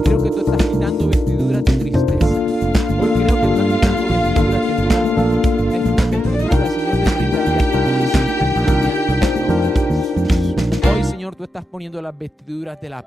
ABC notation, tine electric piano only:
X:1
M:4/4
L:1/16
Q:1/4=111
K:Cdor
V:1 name="Tine electric piano"
[DEFA]2 z [DEFB]6 z4 z [DEFc]2 | [A,B,DFA]4- [A,B,DFA] z [B,DFA]2 z [B,DFGA]6 z | [B,DFA]3 z [B,DFA]2 [B,DFA]6 z4 | [DEFB]4- [DEFB] z [DEFB]2 z [DEFB]6 z |
[DEFB]3 z [DEFc]2 [DEFB]6 z4 | [DEFB]2 z12 z2 |]